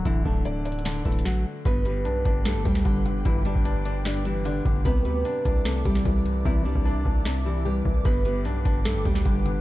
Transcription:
<<
  \new Staff \with { instrumentName = "Ambient pad" } { \time 4/4 \key g \major \tempo 4 = 150 << { r1 | d'''1~ | d'''1~ | d'''1~ |
d'''1~ | d'''1 | } \\ { r1 | <b' g''>1~ | <b' g''>1 | <d'' e''>1~ |
<d'' e''>1 | <b' g''>1 | } >> }
  \new Staff \with { instrumentName = "Nylon-string guitar" } { \time 4/4 \key g \major <e e'>8 <d' d''>4. <d' d''>8 <e e'>8 <fis fis'>8 r8 | <b b'>8 <b b'>4. <a a'>8 <g g'>8 <g g'>4 | <e e'>8 <d' d''>4. <d' d''>8 <e e'>8 <d' d''>8 r8 | <b b'>8 <b b'>4. <a a'>8 <g g'>8 <g g'>4 |
<e e'>8 <d' d''>4. <d' d''>8 <e e'>8 <g g'>8 r8 | <b b'>8 <b b'>4. <a a'>8 <g g'>8 <g g'>4 | }
  \new Staff \with { instrumentName = "Felt piano" } { \clef bass \time 4/4 \key g \major <d fis a>8 a8 d''8 d''8 d8 a4. | g,8 g8 d'8 d'8 g,8 g8 d8 d8 | g,8 g8 d'8 d'8 g,8 g8 d8 d8 | c8 g8 d'8 d'8 c8 g8 e8 e8 |
c8 g8 d'8 d'8 c8 g8 e8 e8 | g,8 g8 d'8 d'8 g,8 g8 d8 d8 | }
  \new Staff \with { instrumentName = "808-style bass" } { \clef bass \time 4/4 \key g \major d,,8 d,,2 d,,8 r4 | g,,4 b,,8 g,,8 b,,16 g,,16 d,8 g,,4 | g,,8. g,,2~ g,,8. g,,8 | c,8 d,8 r8 c,4 c,8 c,4 |
c,8. c,8. c,2 c,8 | g,,4 b,,8 g,,8 b,,16 g,,16 d,8 g,,4 | }
  \new DrumStaff \with { instrumentName = "Drums" } \drummode { \time 4/4 <hh bd>8 bd8 \tuplet 3/2 { hh16 r16 r16 hh16 hh16 hh16 <hh sn>16 r16 r16 <hh bd>16 hh16 hh16 } <bd sn>4 | <hh bd>8 hh8 hh8 <hh bd>8 <hh sn>8 <hh bd>16 sn16 <hh bd>8 hh8 | <hh bd>8 hh16 bd16 hh8 hh8 <hh sn>8 hh8 hh8 <hh bd>8 | <hh bd>8 hh8 hh8 <hh bd>8 <hh sn>8 <hh bd>16 sn16 <hh bd>8 hh8 |
bd8. bd16 r8 bd8 sn4 r8 bd8 | <hh bd>8 hh8 hh8 <hh bd>8 <hh sn>8 <hh bd>16 sn16 <hh bd>8 hh8 | }
>>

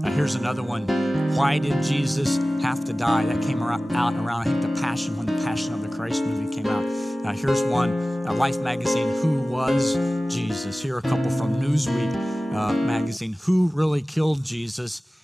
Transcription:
\new Staff \with { instrumentName = "Nylon-string guitar" } { \time 4/4 \key f \minor \tempo 4 = 109 << { <g c' f'>4. <g c' f'>4. <g c' f'>4 | <f cis' ees'>4. <f cis' ees'>4. <f cis' ees'>8 r8 | <f cis' ees'>4. <f cis' ees'>4. <des' ees' a'>4 | <des' aes' c''>4. <des' aes' c''>4. <des' aes' c''>4 |
<des' aes' c''>4. <des' aes' c''>4. <b dis' f'>8 r8 | <bes des' e'>4 r8 <bes des' e'>4. <bes des' e'>8 r8 | } \\ { aes,2 ees2 | a,2 a,2 | a,2 a,4 r4 | bes2 f2 |
bes2 f4 r4 | c2 g2 | } >> }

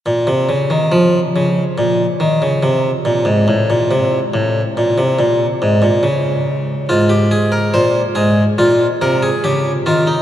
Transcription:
\new Staff \with { instrumentName = "Harpsichord" } { \clef bass \time 4/4 \key f \phrygian \tempo 4 = 70 << { bes,16 c16 des16 ees16 f8 des8 bes,8 ees16 des16 c8 bes,16 aes,16 | a,16 bes,16 c8 a,8 bes,16 c16 bes,8 aes,16 bes,16 des4 | f'16 g'16 aes'16 bes'16 c''8 aes'8 f'8 bes'16 aes'16 g'8 f'16 ees'16 | } \\ { r1 | r1 | aes,4 bes,8 aes,8 bes,8 c8 des8 ees8 | } >> }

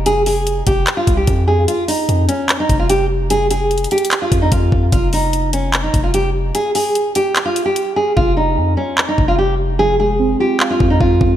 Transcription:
<<
  \new Staff \with { instrumentName = "Nylon-string guitar" } { \time 4/4 \key f \minor \tempo 4 = 148 aes'8 aes'4 g'8. f'8 g'8. aes'8 | f'8 ees'4 des'8. ees'8 f'16 g'8 r8 | aes'8 aes'4 g'8. f'8 ees'16 f'4 | f'8 ees'4 des'8. ees'8 f'16 g'8 r8 |
aes'8 aes'4 g'8. f'8 g'8. aes'8 | f'8 ees'4 des'8. ees'8 f'16 g'8 r8 | aes'8 aes'4 g'8. f'8 ees'16 f'4 | }
  \new Staff \with { instrumentName = "Synth keys" } { \time 4/4 \key f \minor r1 | r1 | r1 | r1 |
r1 | r1 | f8 aes8 c'8 f'8 f''8 f4 c'8 | }
  \new Staff \with { instrumentName = "808-style bass" } { \clef bass \time 4/4 \key f \minor f,,4. f,,8 r8 c,8 f,4 | r4 f,8 r4 f,,4.~ | f,,4. r4 f,8 f,8 f,8 | f,,2~ f,,8 f,,4. |
r1 | f,,4 f,8 r4 f,,4.~ | f,,4. r4 f,8 f,8 f,8 | }
  \new DrumStaff \with { instrumentName = "Drums" } \drummode { \time 4/4 hh8 hho8 hh8 <hh bd>8 <hc hh>8 <hh bd>8 <hh bd>4 | hh8 hho8 hh8 hh8 <hc hh>8 <hh bd>8 hh4 | hh8 hh8 \tuplet 3/2 { hh16 hh16 hh16 hh16 hh16 hh16 } <hc hh>8 <hh bd>8 <hh bd>8 bd8 | <hh bd>8 hho8 hh8 hh8 <hc hh>8 <hh bd>8 hh4 |
hh8 hho8 hh8 hh8 <hc hh>8 hh8 hh4 | bd4 r4 hc8 bd8 r4 | r4 r4 hc8 bd8 bd8 bd8 | }
>>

